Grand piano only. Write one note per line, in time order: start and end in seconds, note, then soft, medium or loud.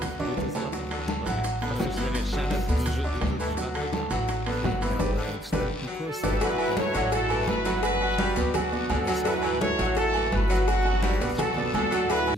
0.02 0.16 F#4 medium
0.02 0.16 F#5 medium
0.02 0.17 F#6 medium
0.20 0.49 D4 medium
0.20 0.49 D5 medium
0.20 0.49 D6 medium
0.55 0.70 A3 medium
0.55 0.70 A4 medium
0.55 0.70 A5 medium
0.72 1.02 F#3 medium
0.72 1.02 F#4 medium
0.72 1.02 F#5 medium
1.08 1.23 A3 medium
1.08 1.23 A4 medium
1.08 1.23 A5 medium
1.26 1.56 F#3 medium
1.26 1.56 F#4 medium
1.26 1.56 F#5 medium
1.62 1.76 B3 medium
1.62 1.77 B4 medium
1.62 1.77 B5 medium
1.79 1.94 F#3 medium
1.79 1.94 F#4 medium
1.79 1.95 F#5 medium
1.97 2.27 B3 medium
1.97 2.27 B4 medium
1.97 2.27 B5 medium
2.32 2.62 F#3 medium
2.32 2.62 F#4 medium
2.32 2.62 F#5 medium
2.69 2.83 B3 medium
2.69 2.83 B4 medium
2.69 2.84 B5 medium
2.87 3.01 F#4 medium
2.87 3.02 F#5 medium
2.87 3.02 F#6 medium
3.04 3.34 D4 medium
3.04 3.34 D5 medium
3.04 3.34 D6 medium
3.40 3.55 A3 medium
3.40 3.55 A4 medium
3.40 3.55 A5 medium
3.57 3.87 F#3 medium
3.57 3.87 F#4 medium
3.57 3.87 F#5 medium
3.93 4.08 A3 medium
3.93 4.08 A4 medium
3.93 4.08 A5 medium
4.10 4.40 F#3 medium
4.10 4.40 F#4 medium
4.10 4.40 F#5 medium
4.46 4.61 B3 medium
4.46 4.61 B4 medium
4.46 4.61 B5 medium
4.64 4.79 F#3 medium
4.64 4.79 F#4 medium
4.64 4.79 F#5 medium
4.82 4.97 B3 medium
4.82 4.97 B4 medium
4.82 4.97 B5 medium
5.00 5.11 G4 medium
5.00 5.11 B4 medium
5.00 5.11 D5 loud
5.52 5.64 G4 loud
5.52 5.64 B4 loud
5.52 5.64 D5 medium
6.23 6.35 G4 loud
6.23 6.35 B4 loud
6.23 6.35 D5 loud
6.41 6.71 F#3 medium
6.41 6.71 F#4 medium
6.41 6.71 F#5 medium
6.77 6.92 A3 medium
6.77 6.92 A4 medium
6.77 6.92 B4 medium
6.95 7.24 F#3 medium
6.95 7.24 F#4 loud
6.95 7.24 F#5 loud
7.30 7.59 A3 medium
7.30 7.60 A4 medium
7.30 7.60 B4 medium
7.66 7.95 F#3 loud
7.66 7.95 F#4 loud
7.66 7.95 F#5 loud
8.01 8.30 F#3 medium
8.01 8.30 F#4 medium
8.01 8.31 F#5 medium
8.37 8.51 B3 medium
8.37 8.52 B4 medium
8.37 8.52 D5 medium
8.54 8.69 F#3 medium
8.54 8.69 F#4 medium
8.54 8.69 F#5 medium
8.72 9.01 B3 medium
8.72 9.01 B4 medium
8.72 9.02 D5 medium
9.08 9.22 F#3 loud
9.08 9.23 F#4 medium
9.08 9.23 F#5 loud
9.25 9.54 F#3 medium
9.25 9.54 F#4 medium
9.25 9.55 F#5 medium
9.61 9.75 A3 medium
9.61 9.76 A4 medium
9.61 9.76 B4 medium
9.79 10.08 F#3 loud
9.79 10.08 F#4 medium
9.79 10.08 F#5 loud
10.15 10.44 A3 medium
10.15 10.44 A4 medium
10.15 10.44 B4 medium
10.50 10.79 F#3 loud
10.50 10.79 F#4 loud
10.50 10.79 F#5 loud
10.85 11.14 F#3 medium
10.85 11.14 F#4 loud
10.85 11.15 F#5 medium
11.21 11.35 B3 medium
11.21 11.35 B4 medium
11.21 11.36 D5 medium
11.38 11.53 F#3 medium
11.38 11.53 F#4 medium
11.38 11.53 F#5 medium
11.57 11.86 B3 medium
11.57 11.86 B4 medium
11.57 11.86 D5 medium
11.92 12.07 F#3 medium
11.92 12.07 F#4 medium
11.92 12.07 F#5 medium
12.09 12.35 F#3 medium
12.09 12.35 F#4 medium
12.09 12.35 F#5 medium